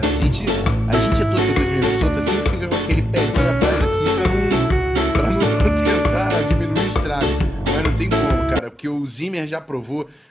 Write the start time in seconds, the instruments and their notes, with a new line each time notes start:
0.03 upright bass C#2, honky-tonk piano A3 D4 F#4 A4, clean electric guitar D4 F#4 A4, closed hi-hat, tambourine
0.22 upright bass F#1, kick
0.47 honky-tonk piano A3 C#4 F#4 A4, clean electric guitar C#4 F#4 A4, closed hi-hat, tambourine
0.66 upright bass A1, kick, cross-stick
0.92 honky-tonk piano A3 C#4 F#4 A4, clean electric guitar C#4 F#4 A4, tenor saxophone E4, closed hi-hat, tambourine
1.12 upright bass G#1, kick
1.37 honky-tonk piano A3 C#4 F#4 A4, clean electric guitar C#4 F#4 A4, tenor saxophone F#4, closed hi-hat, tambourine
1.56 upright bass F#1, muted clean electric guitar stroke, kick, cross-stick
1.82 upright bass A1, honky-tonk piano A3 C#4 F#4 A4, clean electric guitar C#4 F#4 A4, tenor saxophone F#4, closed hi-hat, tambourine
2.01 upright bass D2, tenor saxophone D4, kick
2.27 honky-tonk piano A3 D4 F#4 A4, clean electric guitar D4 F#4 A4, closed hi-hat, tambourine
2.46 upright bass F#1, kick, cross-stick
2.71 honky-tonk piano A3 D4 F#4 A4, clean electric guitar D4 F#4 A4, closed hi-hat, tambourine
2.91 upright bass A1, kick
3.16 honky-tonk piano A3 D4 F#4 A4, clean electric guitar D4 F#4 A4, closed hi-hat, tambourine
3.36 upright bass B1, tenor saxophone C#4, kick, snare
3.61 upright bass C#2, honky-tonk piano A3 D4 F#4 A4, clean electric guitar D4 F#4 A4, tenor saxophone D4, snare, tambourine
3.71 snare
3.81 upright bass F#1, tenor saxophone A4, kick
4.06 honky-tonk piano A3 C#4 F#4 A4, clean electric guitar C#4 F#4 A4, closed hi-hat, tambourine
4.18 tenor saxophone F#4
4.25 upright bass A1, kick, cross-stick
4.51 upright bass B1, honky-tonk piano A3 C#4 F#4 A4, clean electric guitar C#4 F#4 A4, tenor saxophone E4, closed hi-hat, tambourine
4.70 upright bass C#2, tenor saxophone F#4, kick
4.96 honky-tonk piano A3 C#4 F#4 A4, clean electric guitar C#4 F#4 A4, tenor saxophone E4, closed hi-hat, tambourine
5.15 upright bass A1, muted clean electric guitar stroke, kick, cross-stick
5.41 upright bass A1, honky-tonk piano A3 C#4 F#4 A4, clean electric guitar C#4 F#4 A4, tenor saxophone D4, closed hi-hat, tambourine
5.60 upright bass D2, kick
5.86 honky-tonk piano A3 D4 F#4 A4, clean electric guitar D4 F#4 A4, closed hi-hat, tambourine
6.05 upright bass A1, kick, cross-stick
6.31 honky-tonk piano A3 D4 F#4 A4, clean electric guitar D4 F#4 A4, closed hi-hat, tambourine
6.51 upright bass A1, kick
6.76 honky-tonk piano A3 D4 F#4 A4, clean electric guitar D4 F#4 A4, closed hi-hat, tambourine
6.96 upright bass F#1, kick, cross-stick
7.21 upright bass C#2, honky-tonk piano A3 D4 F#4 A4, clean electric guitar D4 F#4 A4, closed hi-hat, tambourine
7.40 upright bass F#1, kick
7.66 honky-tonk piano A3 C#4 F#4 A4, clean electric guitar C#4 F#4 A4, closed hi-hat, tambourine
7.85 upright bass A1, kick, cross-stick
8.11 honky-tonk piano A3 C#4 F#4 A4, clean electric guitar C#4 F#4 A4, tenor saxophone E4, closed hi-hat, tambourine
8.30 upright bass C#2, kick
8.56 honky-tonk piano A3, clean electric guitar C#4, closed hi-hat, tambourine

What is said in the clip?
A gente, a gente é torcedor de Minnesota, sempre fica com aquele pezinho atrás aqui para não para não tentar diminuir o estrago. Mas não tem como, cara, porque o Zimmer já provou